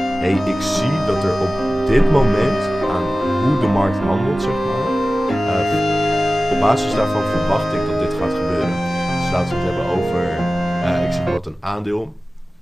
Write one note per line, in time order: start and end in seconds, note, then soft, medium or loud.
0.00 0.29 G2 medium
0.00 0.75 G3 soft
0.00 0.59 C4 soft
0.00 0.17 G4 soft
0.00 0.36 F5 loud
0.33 1.95 G2 medium
0.33 1.12 D#4 medium
0.33 2.00 D#5 medium
0.75 1.42 G3 medium
1.16 1.83 G4 medium
1.16 2.83 G4 medium
1.59 2.25 C4 medium
1.99 3.59 G2 medium
1.99 2.84 D#5 loud
2.42 3.07 G3 medium
2.81 3.23 D#4 medium
2.81 3.47 G4 medium
2.81 4.04 C5 medium
3.21 3.87 C4 medium
3.21 3.63 F4 medium
3.61 5.26 G2 medium
3.61 4.02 D#4 medium
4.01 4.69 G3 medium
4.01 4.44 F4 medium
4.43 4.85 G4 medium
4.43 5.12 G4 medium
4.43 5.31 C5 loud
4.86 5.30 C4 medium
4.86 5.29 A#4 medium
5.28 6.89 G#2 medium
5.28 6.93 G#4 medium
5.28 6.95 F5 loud
5.72 6.37 D#3 medium
6.12 6.76 D#4 medium
6.52 7.17 C4 medium
6.92 8.59 G#2 medium
6.92 7.76 C5 medium
6.92 8.19 D#5 medium
7.33 8.01 D#3 medium
7.75 8.45 D#4 medium
7.75 8.20 G#4 medium
8.18 8.63 C4 soft
8.18 8.61 A#4 medium
8.18 8.63 D#5 medium
8.61 10.35 F2 medium
8.61 9.40 C5 medium
8.61 9.53 G5 medium
9.08 9.78 C3 soft
9.49 10.22 F4 soft
9.49 9.96 C5 medium
9.49 11.38 F5 medium
9.94 10.65 G#3 soft
9.94 10.39 A#4 medium
10.37 11.38 F2 medium
10.37 10.83 C5 medium
10.82 11.38 C3 soft
10.82 11.28 D#5 medium
11.27 11.38 F4 medium
11.27 11.38 C5 medium
11.27 11.38 C#5 medium